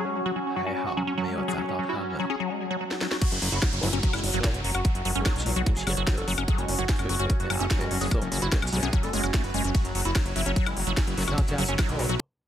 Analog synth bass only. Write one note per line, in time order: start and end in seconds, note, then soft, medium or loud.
3.32 3.39 F#1 medium
3.42 3.49 F#1 loud
3.52 3.59 F#1 medium
3.73 3.80 F#1 medium
3.83 3.90 F#1 loud
3.93 4.00 F#1 medium
4.13 4.20 F#1 medium
4.24 4.31 F#1 loud
4.34 4.41 F#1 medium
4.54 4.61 F#1 medium
4.64 4.71 F#1 loud
4.75 4.82 F#1 medium
4.95 5.02 F#1 medium
5.05 5.12 F#1 loud
5.15 5.23 F#1 medium
5.36 5.43 B1 medium
5.46 5.53 B1 loud
5.56 5.63 B1 medium
5.77 5.84 F#1 medium
5.87 5.94 F#1 loud
5.97 6.04 F#1 medium
6.17 6.25 F#1 medium
6.28 6.35 F#1 loud
6.38 6.45 F#1 medium
6.58 6.65 F#1 medium
6.68 6.76 F#1 loud
6.79 6.86 F#1 medium
6.99 7.06 F#1 medium
7.09 7.16 F#1 loud
7.19 7.27 F#1 medium
7.40 7.47 F#1 medium
7.50 7.57 F#1 loud
7.60 7.67 F#1 medium
7.81 7.88 F#1 medium
7.91 7.98 F#1 loud
8.01 8.08 F#1 medium
8.22 8.29 F#1 medium
8.32 8.39 F#1 loud
8.42 8.49 F#1 medium
8.62 8.69 B1 medium
8.73 8.80 B1 loud
8.83 8.90 B1 medium
9.03 9.10 F#1 medium
9.13 9.20 F#1 loud
9.24 9.31 F#1 medium
9.44 9.51 F#1 medium
9.54 9.61 F#1 loud
9.64 9.71 F#1 medium
9.85 9.92 F#1 medium
9.95 10.02 F#1 loud
10.05 10.12 F#1 medium
10.26 10.33 F#1 medium
10.36 10.43 F#1 loud
10.46 10.53 F#1 medium
10.66 10.74 F#1 medium
10.77 10.84 F#1 medium
10.87 10.94 F#1 medium
11.07 11.14 F#1 medium
11.18 11.25 F#1 loud
11.28 11.35 F#1 medium
11.48 11.55 F#1 medium
11.58 11.65 F#1 loud
11.69 11.76 F#1 medium
11.89 11.96 B1 medium
11.99 12.06 B1 loud
12.09 12.16 B1 medium